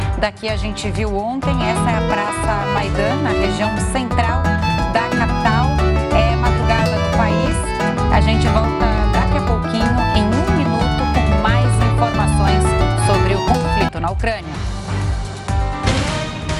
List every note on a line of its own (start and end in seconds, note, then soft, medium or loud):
1.43 2.07 E2 medium
1.43 1.75 B3 medium
1.60 1.92 E4 soft
1.60 1.77 F#4 medium
1.76 2.08 E3 medium
1.76 2.08 G#3 medium
1.76 2.24 B3 medium
1.76 2.09 B3 medium
1.76 2.09 E4 medium
1.76 1.93 G#4 medium
1.93 2.09 E4 medium
1.93 2.10 A#4 medium
2.08 2.42 B2 medium
2.08 2.42 E4 medium
2.08 2.26 B4 medium
2.27 2.60 B3 medium
2.27 2.44 E4 medium
2.43 2.76 C#3 medium
2.43 2.77 E4 medium
2.43 2.59 G#4 medium
2.60 2.77 B3 medium
2.60 2.78 B4 loud
2.76 3.09 D3 medium
2.76 3.09 A3 medium
2.76 2.94 A4 medium
2.94 3.41 F#4 medium
2.94 3.12 C#5 medium
3.10 3.27 D3 medium
3.10 3.58 A3 medium
3.10 3.28 A3 medium
3.10 3.28 D4 medium
3.10 3.27 F#4 medium
3.10 3.27 D5 medium
3.28 3.74 D4 medium
3.28 3.44 D4 soft
3.28 3.44 F#4 medium
3.28 3.46 E5 medium
3.44 3.76 G#2 medium
3.44 3.76 F#4 medium
3.44 3.62 F#5 medium
3.61 3.94 A3 soft
3.61 3.72 A5 loud
3.77 4.10 F#2 medium
3.77 4.11 F#4 medium
3.95 4.10 A3 medium
4.11 4.63 E2 medium
4.11 4.75 E2 medium
4.11 4.59 B3 medium
4.29 4.43 E4 medium
4.44 4.62 E3 medium
4.44 4.62 G#3 medium
4.44 4.54 B3 medium
4.44 4.62 B3 medium
4.44 4.61 E4 medium
4.44 4.54 E4 medium
4.44 4.62 E4 medium
4.44 4.54 B4 medium
4.44 4.55 G#5 medium
4.62 4.79 B3 soft
4.62 4.77 E4 medium
4.62 4.78 E4 medium
4.62 4.80 A5 loud
4.78 5.30 B1 medium
4.78 5.42 B2 medium
4.78 4.95 E4 medium
4.78 4.95 G#5 medium
4.96 5.11 E4 medium
4.96 5.13 B4 medium
5.11 5.44 E3 medium
5.11 5.44 G#3 medium
5.11 5.21 B3 medium
5.11 5.45 B3 medium
5.11 5.21 E4 medium
5.11 5.45 E4 medium
5.11 5.21 B4 medium
5.11 5.31 E5 medium
5.11 5.22 G#5 medium
5.29 5.44 B3 medium
5.29 5.47 G#5 loud
5.45 5.97 D2 medium
5.45 5.78 D3 medium
5.45 5.93 A3 medium
5.45 5.64 F#5 medium
5.63 5.80 G#5 loud
5.78 5.96 D3 medium
5.78 5.88 A3 medium
5.78 5.96 A3 medium
5.78 5.96 D4 medium
5.78 6.26 F#4 medium
5.78 5.88 F#4 medium
5.78 5.95 F#4 medium
5.78 5.88 D5 medium
5.78 5.97 E5 medium
5.78 5.89 A5 medium
5.96 6.12 D4 soft
5.96 6.12 F#4 medium
5.96 6.42 A4 medium
5.96 6.13 C#5 medium
6.12 6.41 C#2 medium
6.12 6.76 A2 medium
6.12 6.60 D4 medium
6.12 6.29 D5 medium
6.29 6.76 F#4 medium
6.29 6.47 F#4 soft
6.45 6.74 D2 medium
6.45 6.78 D3 medium
6.45 6.55 A3 medium
6.45 6.78 A3 medium
6.45 6.78 D4 medium
6.45 6.55 F#4 medium
6.45 6.78 F#4 medium
6.45 6.79 A4 medium
6.45 6.63 A4 medium
6.45 6.55 D5 medium
6.45 6.56 A5 medium
6.63 6.77 A3 medium
6.63 6.80 D5 medium
6.79 7.31 E2 medium
6.79 7.43 E2 medium
6.79 6.86 A3 medium
6.79 6.95 E5 medium
6.86 7.12 B3 medium
6.95 7.11 E4 medium
6.95 7.14 D5 medium
7.12 7.45 E3 medium
7.12 7.45 G#3 medium
7.12 7.22 B3 medium
7.12 7.45 B3 medium
7.12 7.29 E4 medium
7.12 7.22 E4 medium
7.12 7.46 E4 medium
7.12 7.22 B4 medium
7.12 7.32 C#5 medium
7.12 7.22 G#5 medium
7.30 7.45 E4 medium
7.30 7.48 C5 medium
7.46 7.98 B1 medium
7.46 8.10 B2 medium
7.46 7.62 E4 medium
7.46 7.63 B4 medium
7.63 7.78 E4 medium
7.63 7.81 A4 medium
7.80 8.12 E3 medium
7.80 8.12 G#3 medium
7.80 7.89 B3 medium
7.80 8.12 B3 medium
7.80 8.13 E4 medium
7.80 7.89 E4 medium
7.80 8.13 E4 medium
7.80 7.97 B4 medium
7.80 7.90 B4 medium
7.80 7.90 G#5 medium
7.97 8.13 B3 medium
7.97 8.15 G#4 medium
8.13 8.65 D2 medium
8.13 8.46 D3 medium
8.13 8.61 A3 medium
8.13 8.31 A4 medium
8.31 8.49 F#4 medium
8.46 8.64 D3 medium
8.46 8.56 A3 medium
8.46 8.64 A3 medium
8.46 8.79 D4 medium
8.46 8.64 D4 medium
8.46 8.57 F#4 medium
8.46 8.63 F#4 medium
8.46 8.64 G#4 medium
8.46 8.57 D5 medium
8.46 8.57 A5 medium
8.64 8.80 D4 medium
8.64 8.82 E4 medium
8.64 8.80 F#4 medium
8.64 9.10 A4 medium
8.80 9.32 A1 medium
8.80 9.12 G#2 medium
8.80 9.28 D4 medium
8.80 9.00 F#4 medium
8.98 9.44 F#4 medium
8.98 9.16 G#4 medium
9.13 9.46 F#2 medium
9.13 9.47 F#3 medium
9.13 9.23 A3 medium
9.13 9.23 F#4 medium
9.13 9.34 A4 medium
9.13 9.23 D5 medium
9.13 9.23 A5 loud
9.31 9.47 D4 medium
9.31 9.48 G#4 medium
9.47 10.11 E2 medium
9.47 9.73 E2 medium
9.47 9.95 B3 medium
9.64 9.79 E4 medium
9.80 10.09 G#2 medium
9.80 10.13 E3 medium
9.80 10.13 G#3 medium
9.80 9.90 B3 medium
9.80 10.13 B3 medium
9.80 9.97 E4 medium
9.80 9.90 E4 medium
9.80 10.13 E4 medium
9.80 9.90 B4 medium
9.80 9.91 G#5 medium
9.98 10.13 E4 medium
9.98 10.16 A5 loud
10.14 10.43 F#2 medium
10.14 10.78 B2 medium
10.14 10.30 E4 medium
10.14 10.31 G#5 medium
10.31 10.64 E4 medium
10.31 10.49 B4 medium
10.47 10.76 E2 medium
10.47 10.79 E3 medium
10.47 10.81 E3 medium
10.47 10.80 G#3 medium
10.47 10.57 B3 medium
10.47 10.80 B3 medium
10.47 10.57 E4 medium
10.47 10.80 E4 medium
10.47 10.57 B4 medium
10.47 10.67 E5 medium
10.47 10.57 G#5 medium
10.65 10.81 E4 medium
10.65 10.83 G#5 loud
10.81 11.32 D2 loud
10.81 11.13 D3 medium
10.81 12.13 A3 medium
10.81 11.00 F#5 medium
10.99 11.31 A4 medium
10.99 11.17 G#5 loud
11.14 11.46 D3 medium
11.14 11.24 A3 medium
11.14 11.47 A3 medium
11.14 11.46 D4 medium
11.14 11.47 D4 medium
11.14 11.24 F#4 medium
11.14 11.47 F#4 medium
11.14 11.24 D5 medium
11.14 11.33 E5 medium
11.14 11.24 A5 medium
11.31 11.78 A4 medium
11.31 11.49 C#5 medium
11.47 11.99 A1 medium
11.47 12.12 A2 medium
11.47 11.95 D4 medium
11.47 11.65 D5 medium
11.65 12.11 F#4 medium
11.65 11.84 F#4 soft
11.80 12.13 D3 medium
11.80 12.28 F#3 medium
11.80 11.90 A3 medium
11.80 12.13 A3 medium
11.80 12.13 D4 medium
11.80 11.90 F#4 medium
11.80 12.14 F#4 medium
11.80 11.98 A4 medium
11.80 11.91 D5 medium
11.80 11.91 A5 medium
11.98 12.44 D4 medium
11.98 12.16 D5 medium
12.14 12.65 D2 medium
12.14 12.46 D3 medium
12.14 12.62 A3 medium
12.14 12.33 A5 medium
12.32 12.50 G#5 medium
12.47 12.79 D3 medium
12.47 12.57 A3 medium
12.47 12.79 A3 medium
12.47 12.80 D4 medium
12.47 12.95 F#4 medium
12.47 12.57 F#4 medium
12.47 12.80 F#4 medium
12.47 12.57 D5 medium
12.47 12.64 F#5 medium
12.47 12.57 A5 loud
12.64 13.11 A4 medium
12.64 12.83 E5 medium
12.80 13.31 A1 medium
12.80 13.45 A2 medium
12.80 13.28 D4 medium
12.80 12.98 F#5 medium
12.98 13.44 F#4 medium
12.98 13.16 G#5 loud
13.13 13.46 D3 medium
13.13 13.23 A3 medium
13.13 13.46 A3 medium
13.13 13.46 D4 medium
13.13 13.24 F#4 medium
13.13 13.47 F#4 medium
13.13 13.47 A4 soft
13.13 13.24 D5 loud
13.13 13.24 A5 medium
13.13 13.32 A5 medium
13.31 13.46 A3 medium
13.31 13.49 A#5 loud
13.47 13.89 E2 medium
13.47 13.89 E2 loud
13.47 13.54 A3 medium
13.47 13.65 G#5 medium
13.54 13.81 B3 medium
13.64 13.79 E4 medium
13.64 13.83 A5 loud
13.80 13.89 E3 medium
13.80 13.89 G#3 medium
13.80 13.89 B3 medium
13.80 13.89 E4 medium
13.80 13.89 B4 medium
13.80 13.89 F#5 medium
13.80 13.89 G#5 medium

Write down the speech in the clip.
da que a gente viu ontem. Essa é a Praça Maidan, na região central da capital. É madrugada no país. A gente volta daqui a pouquinho, em um minuto, com mais informações sobre o conflito na Ucrânia.